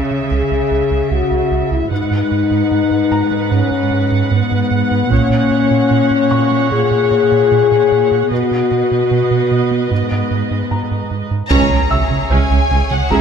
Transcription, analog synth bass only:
0.11 C#3
0.31 C#2
0.51 C#2
0.71 C#2
0.91 C#2
1.11 C#2
1.31 C#2
1.51 C#2
1.71 C#2
1.91 G#2
2.11 G#2
2.32 G#2
2.51 G#2
2.71 G#2
2.91 G#2
3.11 G#2
3.31 G#3
3.51 G#2
3.71 G#2
3.91 G#2
4.12 G#2
4.31 G#2
4.51 G#2
4.71 G#2
4.91 G#2
5.11 A#2
5.31 A#2
5.51 A#2
5.71 A#2
5.91 A#2
6.11 A#2
6.31 A#2
6.52 A#3
6.72 A#2
6.91 A#2
7.11 A#2
7.32 A#2
7.52 A#2
7.72 A#2
7.92 A#2
8.12 A#2
8.31 B2
8.51 B2
8.71 B2
8.92 B2
9.11 B2
9.31 B2
9.51 B2
9.71 B3
9.91 G#2
10.11 G#2
10.31 G#2
10.51 G#2
10.71 G#2
10.91 G#2
11.11 G#2
11.31 G#2
11.51 C#2
11.71 C#2
11.91 C#3
12.11 C#3
12.31 C#2
12.51 C#2
12.71 C#2
12.91 C#3
13.11 C#2

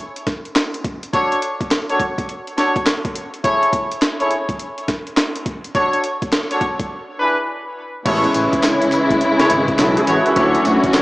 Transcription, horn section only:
1.13 D4 F#4 A4 C#5
1.89 D4 F#4 A4 C#5
2.57 D4 F#4 A4 C#5
3.44 E4 G#4 A4 C#5
4.20 E4 G#4 A4 C#5
5.75 D4 F#4 A4 C#5
6.51 D4 F#4 A4 C#5
7.19 D4 E4 G#4 B4
8.05 E4 G#4 A4 C#5
9.39 E4 G#4 A4 C#5
10.07 E4 G#4 A4 C#5
10.36 D4 F#4 A4 C#5

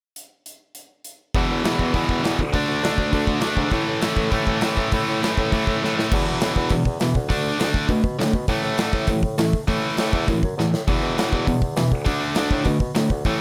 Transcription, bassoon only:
1.35 E2
1.51 E2
1.65 E2
1.80 E2
1.94 E2
2.10 E2
2.24 E2
2.40 D2
2.54 D2
2.68 D2
2.82 D2
2.98 D2
3.13 D2
3.28 D2
3.43 D2
3.57 G#2
3.72 A2
3.87 A2
4.03 A2
4.17 A2
4.32 A2
4.47 A2
4.63 A2
4.78 A2
4.93 A2
5.09 A2
5.23 A2
5.38 A2
5.53 A2
5.67 A2
5.83 A2
5.97 A2
6.12 E2
6.27 E2
6.41 A2
6.57 E2
6.71 E2
6.86 E2
7.00 E3
7.15 D2
7.30 D2
7.58 D2
7.89 B2
8.04 B2
8.19 A2
8.34 B2
8.48 A2
8.64 A2
8.79 D3
8.93 A2
9.08 A2
9.23 A2
9.38 A3
9.68 A2
9.98 A2
10.13 E2
10.28 F#2
10.44 F#2
10.57 E2
10.73 A2
10.88 E2
11.03 E2
11.18 A2
11.33 E2
11.48 E2
11.62 E2
11.76 E3
11.92 D2
12.06 D2
12.36 D2
12.51 A2
12.66 B2
12.81 B2
12.97 A2
13.11 D2
13.25 A2

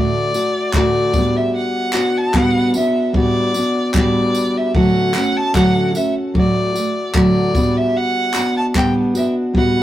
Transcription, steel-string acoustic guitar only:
Already playing: D3 A3 F#4
0.35 A3 F#4
0.75 D3 A3 F#4
1.15 G3 B3 D4 F#4
1.94 B3 D4 F#4
2.33 G3 B3 D4 F#4
2.75 B3 D4 F#4
3.13 G3 B3 D4 F#4
3.54 B3 D4 F#4
3.95 G3 B3 D4 F#4
4.74 D3 F#3 A3 C#4 F#4
5.15 A3 C#4 F#4
5.54 D3 F#3 A3 C#4 F#4
5.94 A3 C#4 F#4
6.34 F#3 A3 F#4
6.74 A3 F#4
7.13 D3 F#3 A3 F#4
7.55 G3 B3 D4 F#4
8.34 B3 D4 F#4
8.74 G3 B3 D4
9.14 B3 D4 F#4
9.53 G3 B3 D4 F#4

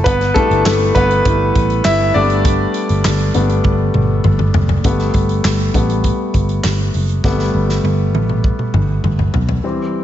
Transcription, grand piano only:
0.04 B3 B4
0.34 G3 A3 B3 E4 A4
0.65 A3 A4
0.95 B3 B4
1.26 G3 B3 E4
1.85 E4 E5
2.14 G3 A3 B3 D4 D5
3.34 G3 A3 B3
4.84 G3 A3 B3
5.74 G3 A3 B3
7.24 G3 A3 B3
9.64 E3 G3 C4

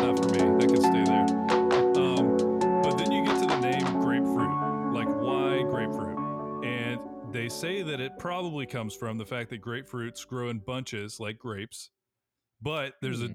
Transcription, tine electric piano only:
Already playing: C#4 F#4 A5
0.39 C#4
0.84 A5
1.73 F#4
2.17 C#4
2.61 A5
3.50 F#4
3.95 C#4
4.39 C#6
5.28 F#4
5.72 D4
6.17 C#6
7.06 F#4
7.50 D4
7.95 F#5
8.83 G4
9.28 D4
9.72 D5
10.61 G4
11.06 F#4

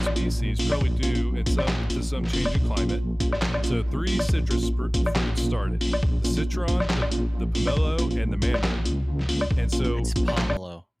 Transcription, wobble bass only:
Already playing: A#1
0.81 A#1
1.90 A#1
2.33 F1
2.55 A#1
4.29 A#1
6.03 A#1
7.77 A#1
8.85 C#2
9.51 A#1

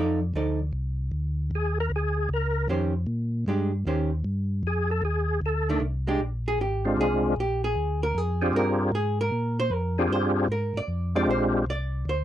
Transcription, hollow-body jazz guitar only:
Already playing: F3 D#4 A4 D5
0.35 F3 D#4 A4 D5
2.69 D#3 C#4 G4 C5
3.48 G#3 D4 G4
3.87 D#3 C#4 G4 C5
5.69 D#3 A3 D4
6.07 G#3 D4 G4
6.48 G#4
6.61 G4
7.01 G#4
7.40 G4
7.64 G#4
8.03 A#4
8.18 G#4
8.56 A#4
8.95 G#4
9.21 A#4
9.60 C5
9.73 A#4
10.13 C5
10.52 A#4
10.77 D5
11.16 D5
11.30 C5
11.70 D5
12.09 C5

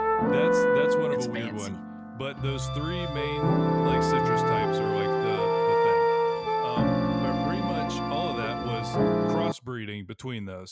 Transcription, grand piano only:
Already playing: F3 A3 C4 E5
0.19 F3 A3 B3
0.24 D4
3.43 E3
3.47 G3 C4
3.53 D4
6.76 F3 A3 C#4 D4
7.87 F4
8.43 A4
8.94 F3 G#3
8.98 D4 E4

